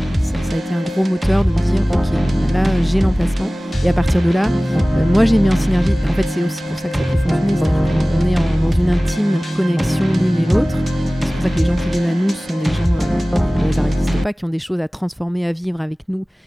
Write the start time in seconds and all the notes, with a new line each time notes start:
Already playing: F1 F3 G#3 C4 D#4 C5
0.14 kick, ride
0.35 snare
0.51 ride
0.86 ride
1.05 ride
1.22 G#1, snare, ride
1.41 kick
1.56 F3 G#3 C4, ride
1.61 F4
1.77 ride
1.90 F1 F3 G#3, kick, ride
1.96 C4 D#4
2.14 snare
2.29 ride
2.49 ride
2.65 snare, ride
3.01 kick, ride
3.21 snare
3.36 ride
3.72 F1, open hi-hat
4.08 D#2, snare, ride
4.28 snare
4.42 C2 F3 G#3 C4 F4, ride
4.76 D#3 G3, kick, ride
4.80 F1 C4
4.84 D#4
5.15 ride
5.51 snare, ride
5.71 snare
5.86 kick, ride
6.07 snare
6.23 ride
6.58 ride
6.78 ride
6.94 F1, snare, ride
7.13 kick
7.27 D#3 G3 C4 F4, ride
7.49 ride
7.61 D#3 G3, kick, ride
7.65 F1 C4 D#4
7.85 snare
8.00 ride
8.21 ride
8.36 snare, ride
8.72 kick, ride
8.92 snare
9.08 ride
9.43 open hi-hat
9.77 A#1 D#3 G3 C4, snare, ride
9.81 D#4
9.99 snare
10.14 ride
10.47 F3 G#3, kick, ride
10.51 F1 C4 D#4, maracas
10.86 ride, maracas
11.06 maracas
11.21 snare, ride, maracas
11.42 snare
11.57 kick, ride, maracas
11.78 snare, maracas
11.93 ride, maracas
12.29 ride, maracas
12.49 ride, maracas
12.64 G#1, snare, ride, maracas
12.84 kick, maracas
12.99 F3 G#3 C4 F4, ride, maracas
13.20 ride, maracas
13.33 F1 F3 G#3, kick, ride
13.37 C4 D#4, maracas
13.57 snare
13.72 ride, maracas
13.92 ride, maracas
14.07 snare, ride, maracas